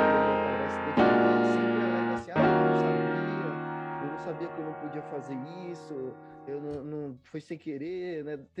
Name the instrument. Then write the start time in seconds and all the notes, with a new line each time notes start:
upright piano
Already playing: F2 G#3 C4 D#4 A#4
0.97 A#2 G#3 D4 F4 F#4
2.36 D#3 A#3 C#4
2.42 F4 F#4